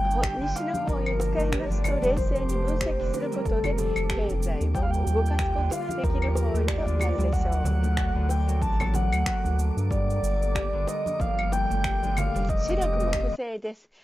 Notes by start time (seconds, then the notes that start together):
Already playing: G1 G3 A3 A#3 D4 G5 A5 D6
0.11 shaker
0.22 G4, finger snap, kick, shaker
0.41 G1 D3
0.56 F5, high bongo, shaker
0.74 high conga, shaker
0.87 G1 F3 A#4, kick, shaker
1.06 claves
1.20 high bongo, shaker
1.37 G1 A3, shaker
1.52 G4 D5, finger snap, kick, shaker
1.69 G1 D3, high conga, shaker
1.84 low conga, claves, shaker
2.02 F1 G3, high bongo, high conga, shaker
2.17 F3 C4 G4 C5, kick, shaker
2.35 shaker
2.48 F1 G4, shaker
2.67 A3, shaker
2.81 G4, finger snap, kick, shaker
2.99 F1 D3
3.14 A#4, high bongo, shaker
3.32 G3, shaker
3.40 A#4
3.46 F1 A4, kick, shaker
3.64 low conga, claves, shaker
3.73 A#4
3.78 A4, low conga, shaker
3.96 F1, claves, shaker
4.10 G4, finger snap, kick, shaker
4.28 F1, high conga, shaker
4.43 shaker
4.61 D#2, shaker
4.74 G3 F4 G4 G5, kick, shaker
4.83 F5
4.91 G5, shaker
5.07 D#2, shaker
5.26 shaker
5.39 G4, finger snap, kick, shaker
5.57 D#2 D3
5.71 F5, high bongo, shaker
5.89 high conga, shaker
6.03 D#2 F3 A#4, kick, shaker
6.22 claves
6.35 high bongo, shaker
6.54 D#2 A3, shaker
6.68 G4 D5, finger snap, kick, shaker
6.86 D#2 D3, high conga, shaker
7.00 low conga, claves, shaker
7.18 D2 G3, high bongo, high conga, shaker
7.32 D3 F#3 A4 F#5, kick, shaker
7.52 shaker
7.64 D2 F#4, low conga, shaker
7.83 A3, high conga, shaker
7.97 F#4, finger snap, kick, shaker
8.15 D2 D3
8.29 G5, high bongo, shaker
8.47 F#3, shaker
8.62 A1 A5, kick, shaker
8.80 low conga, claves, shaker
8.94 F#5, low conga, shaker
9.12 D2, claves, shaker
9.26 F#4, finger snap, kick, shaker
9.44 D2, high conga, shaker
9.59 shaker
9.77 G2, shaker
9.90 G3 A4 D5, kick, shaker
10.10 shaker
10.23 G1, shaker
10.42 shaker
10.55 G4, finger snap, kick, shaker
10.73 G1 D3
10.87 D#5, high bongo, shaker
11.06 high conga, shaker
11.19 G1 F3 F5, kick, shaker
11.39 claves
11.52 G5, high bongo, shaker
11.70 G1 A3, shaker
11.84 G4, finger snap, kick, shaker
12.02 G1 D3, high conga, shaker
12.17 F5, low conga, claves, shaker
12.35 F1 G3, high bongo, high conga, shaker
12.48 F3 C4 G4 D#5, kick, shaker
12.68 shaker
12.81 F1 G4, shaker
13.00 A3, shaker
13.13 G4, finger snap, kick, shaker
13.31 F1 D3